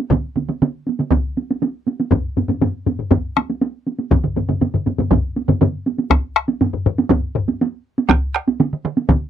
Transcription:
0.11 taiko, taiko mid, taiko high
0.36 taiko mid, taiko high
0.49 taiko mid, taiko high
0.62 taiko mid, taiko high
0.87 taiko high
0.99 taiko mid, taiko high
1.11 taiko, taiko mid, taiko high
1.37 taiko high
1.51 taiko high
1.63 taiko high
1.88 taiko high
2.00 taiko high
2.11 taiko, taiko low-mid, taiko high
2.37 taiko low-mid, taiko high
2.49 taiko low-mid, taiko high
2.61 taiko low-mid, taiko high
2.86 taiko low-mid, taiko high
2.99 taiko low-mid
3.11 taiko, taiko low-mid, taiko high
3.37 taiko rim, taiko high
3.50 taiko high
3.61 taiko high
3.87 taiko high
3.99 taiko high
4.11 taiko, taiko low-mid, taiko mid, taiko high
4.24 taiko low-mid, taiko mid
4.36 taiko low-mid, taiko mid, taiko high
4.49 taiko low-mid, taiko mid, taiko high
4.61 taiko low-mid, taiko mid, taiko high
4.74 taiko low-mid, taiko mid
4.86 taiko low-mid, taiko mid, taiko high
4.98 taiko low-mid, taiko mid, taiko high
5.11 taiko, taiko low-mid, taiko mid, taiko high
5.36 taiko high
5.49 taiko low-mid, taiko mid, taiko high
5.61 taiko low-mid, taiko mid, taiko high
5.86 taiko high
5.98 taiko high
6.10 taiko rim, taiko, taiko high
6.36 taiko rim
6.48 taiko high
6.61 taiko low-mid, taiko high
6.74 taiko low-mid
6.86 taiko low-mid
6.98 taiko high
7.10 taiko, taiko low-mid, taiko high
7.35 taiko low-mid
7.48 taiko high
7.61 taiko high
7.98 taiko high
8.09 taiko rim, taiko, taiko high
8.35 taiko rim
8.48 taiko high
8.60 taiko mid, taiko high
8.73 taiko mid
8.85 taiko mid
8.97 taiko high
9.09 taiko, taiko mid, taiko high

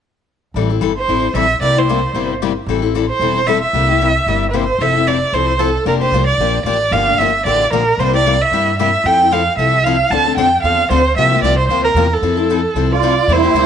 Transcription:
0.54 A1 E3 G3 C4 E4 A4
0.69 C4 E4 A4
0.81 G1 E3 G3 C4 E4 A4
0.97 C5
1.08 A1 E3 G3 C4 E4 A4
1.34 A#1 E3 G3 C4 E4 A4 E5
1.61 C2 C3 G3 A#3 E4 G4 D5
1.76 A#3 E4 G4 C5
1.89 C3 G3 A#3 E4 G4
2.13 G1 C3 G3 A#3 E4 G4
2.42 C3 G3 A#3 E4 G4
2.66 A1 E3 G3 C4 E4 A4
2.82 C4 E4 A4
2.95 E3 G3 C4 E4 A4
3.09 C5
3.19 E1 E3 G3 C4 E4 A4
3.47 E3 G3 C4 E4 A4 E5
3.62 E5
3.73 C2 C3 G3 A#3 E4 G4
3.89 A#3 E4 G4
4.01 C3 G3 A#3 E4 G4
4.26 G1 C3 G3 A#3 E4 G4
4.50 C3 G3 A#3 E4 G4 B4
4.55 C5
4.78 F1 F3 C4 E4 A4 E5
4.95 C4 E4 A4
5.07 F3 C4 E4 A4 D5
5.33 C2 F3 C4 E4 A4 C5
5.59 F3 C4 E4 A4
5.86 F1 F3 A#3 D4 G4 A#4
6.01 A#3 D4 G4 C5
6.12 C2 F3 A#3 D4 G4
6.27 D5
6.38 A#1 F3 A#3 D4 G4
6.64 A1 F3 A#3 D4 G4 D5
6.91 G1 D3 F3 A#3 D4 G4 F5
7.08 A#3 D4 G4
7.19 G1 D3 F3 A#3 D4 G4 E5
7.45 A1 D3 F3 A#3 D4 G4 D5
7.71 A#1 D3 F3 A#3 D4 G4 A#4
7.98 C2 C3 G3 A#3 E4 G4 C5
8.13 A#3 E4 G4 D5
8.26 C3 G3 A#3 E4 G4
8.41 E5
8.51 G2 C3 G3 A#3 E4 G4
8.79 C3 G3 A#3 E4 G4 E5
9.04 F2 F3 C4 E4 A4 G5
9.21 C4 E4 A4
9.32 F3 C4 E4 A4 F5
9.56 C2 F3 C4 E4 A4 E5
9.84 F3 C4 E4 A4 F5
10.10 D2 D3 F3 C4 D4 A4 A5
10.26 C4 D4 A4
10.37 F2 D3 F3 C4 D4 A4 G5
10.63 E2 D3 F3 C4 D4 A4 F5
10.90 D2 D3 F3 C4 D4 A4 C5
11.16 C2 C3 F3 A#3 F4 G4 E5
11.32 A#3 F4 G4
11.42 C2 C3 F3 A#3 F4 G4 D5
11.58 C5
11.69 D2 C3 F3 A#3 F4 G4 C5
11.84 A#4
11.94 E2 C3 F3 A#3 F4 G4
12.13 A4
12.22 F2 F3 C4 E4 A4
12.37 C4 E4 A4
12.50 F3 C4 E4 A4
12.74 C2 F3 C4 E4 A4
12.92 F4 D5
13.03 F3 C4 E4 A4
13.27 E2 C3 G3 A#3 E4 G4
13.32 C5
13.43 A#3 E4 G4
13.54 D2 C3 G3 A#3 E4 G4

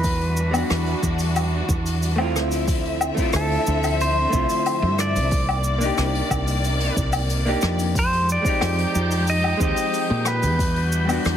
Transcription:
Already playing: E2 B4
0.04 E3 G3 D4 F#4, kick, open hi-hat, cabasa
0.21 open hi-hat
0.37 cabasa
0.51 G3 B3, open hi-hat, cabasa, low woodblock
0.56 D4 F#4
0.70 E2, cross-stick, open hi-hat, cabasa
0.86 open hi-hat
1.03 E2, kick, cabasa
1.19 open hi-hat, cabasa
1.36 open hi-hat, cabasa, low woodblock
1.69 E2, kick, cabasa
1.86 open hi-hat, cabasa
2.02 open hi-hat, cabasa
2.16 A3 C4, low woodblock
2.21 E4 F4
2.35 D2 D3 F3 C4 E5, cross-stick, cabasa
2.51 open hi-hat, cabasa
2.68 kick, open hi-hat, cabasa
2.85 open hi-hat
3.01 cabasa, low woodblock
3.15 A3 C4, kick, open hi-hat, cabasa
3.19 E4 F4
3.33 D2 A4, cross-stick, open hi-hat, cabasa
3.51 open hi-hat
3.67 D2, cabasa
3.83 open hi-hat, cabasa, low woodblock
4.00 C5, open hi-hat, cabasa
4.30 C2 A3 C4, kick, cabasa
4.34 E4 F4
4.49 open hi-hat, cabasa
4.65 open hi-hat, cabasa, low woodblock
4.82 G2
4.99 D5, cross-stick, cabasa
5.15 C2, open hi-hat, cabasa
5.31 C3 D#3 A#3 D5, kick, open hi-hat, cabasa
5.48 open hi-hat, low woodblock
5.64 cabasa
5.78 A#3 D4, open hi-hat, cabasa
5.83 D#4 G4
5.98 C2, cross-stick, open hi-hat, cabasa
6.15 open hi-hat
6.30 C2, kick, cabasa, low woodblock
6.47 open hi-hat, cabasa
6.64 open hi-hat, cabasa
6.80 open hi-hat
6.97 C2, kick, cabasa
7.13 open hi-hat, cabasa, low woodblock
7.30 open hi-hat, cabasa
7.45 A#3 D4 D#4 G4, open hi-hat
7.62 F2, cross-stick, cabasa
7.79 open hi-hat, cabasa
7.95 F3 G#3 D#4 G4 C5 G6, kick, open hi-hat, cabasa
8.12 open hi-hat
8.29 D5, cabasa
8.42 G#3 C4, kick, open hi-hat, cabasa
8.47 D#4 G4
8.61 F2, cross-stick, open hi-hat, cabasa, low woodblock
8.78 open hi-hat
8.95 F2, cabasa
9.11 open hi-hat, cabasa
9.27 D#5, open hi-hat, cabasa
9.44 low woodblock
9.57 D#2 G#3 C4, kick, cabasa
9.62 D#4 G4 D#5
9.76 open hi-hat, cabasa
9.93 open hi-hat, cabasa
10.10 A#2
10.25 B4, cross-stick, cabasa, low woodblock
10.43 E2, open hi-hat, cabasa
10.59 E3 G3 D4 F#4, kick, open hi-hat, cabasa
10.76 open hi-hat
10.92 cabasa
11.05 G3 B3, low woodblock
11.09 D4 F#4, open hi-hat, cabasa
11.25 E2, cross-stick, open hi-hat, cabasa

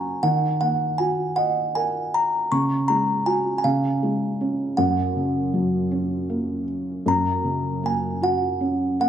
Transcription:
Already playing: F#2 C#3 A#3 C#4 F#4 G#5
0.23 D#3 F#5
0.61 A#3 F#5
0.98 F#4 G#5
1.36 D#5 F#5
1.75 A#4 G#5
2.14 A#5
2.52 C#3 C#6
2.88 G#3 A#5
3.26 F#4 G#5
3.58 G#5
3.64 C#3 F5
4.03 G#3
4.41 C#4
4.77 F#2 F#5
5.16 C#3
5.54 F#3
5.91 C#4
6.30 A#3
7.06 F#2 A#5
7.44 C#3
7.83 A#3 G#5
8.22 F#4 F#5
8.61 C#4
9.00 A#3 F#5

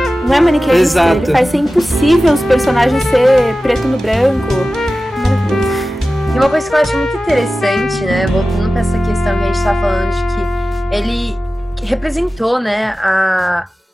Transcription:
Already playing: C2 F4
0.05 A4, closed hi-hat
0.27 C2 F4, kick, open hi-hat
0.41 B1 C4, kick, open hi-hat
0.46 D#4
0.68 C4
0.78 closed hi-hat
0.92 D2
1.02 F2 G#3 C4 D4 G4
1.16 E2 D4
1.28 mid tom
1.41 mid tom
1.54 mid tom
1.66 snare
1.78 snare
1.90 A1 A3 C4 E4 G4, kick, crash
2.14 ride
2.27 G1, kick, hi-hat pedal, ride
2.32 G4
2.51 kick
2.64 D2, kick, ride
2.91 A4
3.01 C2 A4, kick, hi-hat pedal, ride
3.25 G#4, snare
3.38 C3, kick, ride
3.63 G4
3.76 A#2 A#3 D4 E4 G4, kick, hi-hat pedal, ride
3.99 ride
4.12 G2 G4, kick, snare, ride
4.37 A#3 D4 E4 G4, kick
4.50 C3, kick, hi-hat pedal, ride
4.73 A#4, muted upright bass stroke, ride
4.87 A2 A4, kick, ride
5.12 G#4
5.24 G2, kick, hi-hat pedal, ride
5.49 A3 C4 E4 G4, ride
5.62 E2, kick, ride
6.01 D2, kick, hi-hat pedal, ride
6.05 G4
6.27 A#3 D4 E4 G4, kick
6.42 C2, kick, ride
6.69 A#4, muted upright bass stroke
6.84 A#1 A#4, kick, hi-hat pedal, ride
7.15 G#4
7.29 A1 A#3 D4 E4 G4, kick, ride
7.61 G4
7.76 G1, hi-hat pedal, high tom
7.93 high tom
8.10 F2 A3 C4 E4 A4, high tom
8.23 F1 F2 F3
8.27 A3 F4, kick, crash
8.32 G4 E5
8.61 cymbal swell

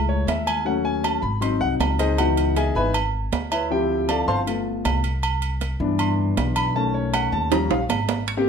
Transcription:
Already playing: C#2 G#3 A3 E4
0.09 C#5
0.27 D#2 E5, low timbale, low agogo
0.47 G#5, low agogo
0.65 F#3 A3 C#4 F#5
0.85 G#5
1.04 A5, low timbale, low agogo
1.22 G#1 B5
1.41 F#3 C4 D#4 C6, low agogo
1.61 C2 F#5
1.80 C#2, low timbale, low agogo
1.99 D#4 G#4 C5 D#5, low agogo
2.18 E3 B3 D#4 F#4 F#5, low agogo
2.37 low agogo
2.56 G#4 D#5 E5 G#5, low timbale, low agogo
2.75 G#1 E3 B3 D#4 B4 E5 G#5 B5
2.94 low agogo
3.32 D2, low timbale, low agogo
3.52 E4 B4 C#5 E5, low agogo
3.70 F3 C4 E4 G4 G5
4.09 A4 D5 F5 A5, low timbale, low agogo
4.28 G1 C5 F5 A5 C6
4.47 A3 B3 F4, low agogo
4.85 C2, low timbale, low agogo
5.04 low agogo
5.23 low agogo
5.42 low agogo
5.61 low timbale, low agogo
5.80 G2 E3 B3 D4
5.99 C6, low agogo
6.37 B1, low timbale, low agogo
6.56 B5, low agogo
6.75 D#3 A3 C#4 A5
6.94 C#5
7.14 F#5, low timbale, low agogo
7.32 D#2 A5
7.51 F3 G3 C#4 A#5, high timbale, low agogo
7.70 A#1 F5, high timbale
7.89 G#1, low timbale, low agogo
8.09 low timbale, low agogo
8.28 high timbale
8.37 A#3 C4 G4

